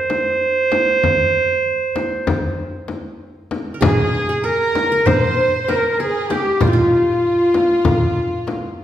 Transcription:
0.00 0.32 A#4 medium
0.00 3.16 C5 medium
0.00 3.16 C5 loud
0.10 frame drum medium
0.72 frame drum medium
1.03 frame drum medium
1.96 frame drum medium
2.27 frame drum medium
2.88 frame drum medium
3.51 frame drum medium
3.74 4.43 A#4 soft
3.81 4.29 G#4 medium
3.81 4.39 G#4 medium
3.81 darbuka dum medium
3.81 frame drum loud
3.85 4.46 G#4 medium
4.13 darbuka ka soft
4.29 5.51 G#4 medium
4.44 4.91 A#4 medium
4.44 5.02 A#4 medium
4.44 5.08 A#4 medium
4.75 darbuka tek medium
4.75 frame drum medium
4.92 5.68 A#4 medium
5.06 6.11 C5 medium
5.06 5.68 C5 medium
5.06 5.62 C5 loud
5.06 darbuka dum medium
5.06 frame drum medium
5.62 5.71 C5 medium
5.66 5.91 A#4 medium
5.66 6.82 A#4 medium
5.66 6.02 A#4 medium
5.66 darbuka tek medium
5.66 frame drum medium
5.93 5.99 A#4 medium
5.99 6.30 G#4 medium
5.99 6.36 G#4 medium
5.99 6.24 G#4 medium
5.99 darbuka ka soft
6.24 6.34 G#4 medium
6.29 6.61 G4 medium
6.29 7.56 G4 medium
6.29 6.65 G4 medium
6.29 darbuka tek medium
6.29 frame drum medium
6.60 8.84 F4 medium
6.60 6.73 F4 medium
6.60 8.84 F4 medium
6.60 frame drum medium
6.60 darbuka dum medium
6.67 8.12 D#4 medium
6.73 8.84 F4 medium
6.93 darbuka ka soft
7.54 darbuka tek medium
7.54 frame drum medium
7.85 frame drum medium
7.85 darbuka dum medium
8.47 darbuka tek medium
8.47 frame drum medium
8.78 darbuka ka soft

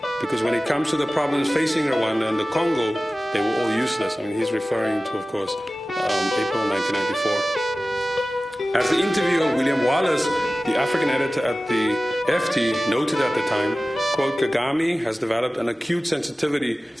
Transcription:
0.03 0.26 B4 loud
0.03 0.45 D5 medium
0.25 0.47 A4 loud
0.45 0.67 B4 loud
0.45 0.66 E5 medium
0.66 0.87 G4 medium
0.66 1.07 D5 medium
0.85 1.47 A4 loud
1.09 1.30 D5 medium
1.30 1.50 G4 medium
1.48 1.70 B4 medium
1.48 1.92 B4 medium
1.69 1.91 A4 medium
1.89 2.12 B4 medium
1.89 2.13 E5 medium
2.11 2.33 G4 medium
2.11 2.55 D5 medium
2.31 2.92 A4 loud
2.55 2.75 B4 medium
2.75 2.96 A4 medium
2.93 3.15 A4 medium
2.93 3.38 D#5 medium
3.13 3.79 G4 loud
3.38 3.59 F#5 medium
3.59 4.00 D#5 medium
3.77 4.14 A4 loud
4.01 4.22 D#5 medium
4.21 4.41 A4 medium
4.40 5.62 G4 medium
4.40 4.84 B4 medium
4.84 5.05 E5 medium
5.05 5.47 D5 medium
5.48 5.68 B4 medium
5.69 5.89 A4 medium
5.88 6.07 F#4 loud
5.88 6.30 F#4 loud
6.09 6.53 G4 loud
6.31 6.51 B4 loud
6.51 6.74 A4 loud
6.51 6.93 D5 medium
6.73 6.92 B4 loud
6.93 7.13 A4 medium
6.93 7.15 B4 loud
7.13 7.57 D5 loud
7.13 7.35 D5 medium
7.35 7.55 B4 medium
7.56 7.77 A4 medium
7.56 7.75 B4 loud
7.76 8.17 G4 medium
7.76 8.54 B4 loud
8.17 8.58 B4 loud
8.60 8.79 G4 medium
8.79 9.00 F#4 loud
8.79 9.21 G4 loud
8.99 9.40 G4 loud
9.21 9.40 C5 medium
9.41 9.56 A4 loud
9.41 9.82 E5 medium
9.54 9.63 C5 medium
9.61 10.02 B4 loud
9.82 10.03 B4 medium
10.03 10.25 C5 loud
10.03 10.24 E5 medium
10.23 10.64 B4 loud
10.23 10.45 B4 medium
10.45 10.65 A4 medium
10.64 11.06 F#4 medium
10.64 11.43 B4 loud
11.07 11.48 A4 medium
11.48 11.68 F#4 medium
11.68 12.10 F#4 medium
11.68 11.90 A4 loud
11.88 12.24 B4 loud
12.11 12.31 B4 medium
12.25 12.31 D5 medium
12.30 12.52 C5 loud
12.30 12.72 D5 medium
12.51 12.72 D5 loud
12.72 12.92 A4 medium
12.72 12.92 D5 loud
12.93 13.13 D5 medium
13.13 13.36 A4 loud
13.13 13.34 B4 loud
13.34 13.54 A4 medium
13.34 13.75 B4 loud
13.54 13.96 G4 loud
13.75 13.98 C5 loud
13.96 14.38 B4 medium
13.96 14.16 D5 loud
14.17 14.36 D5 medium
14.38 14.53 G4 medium

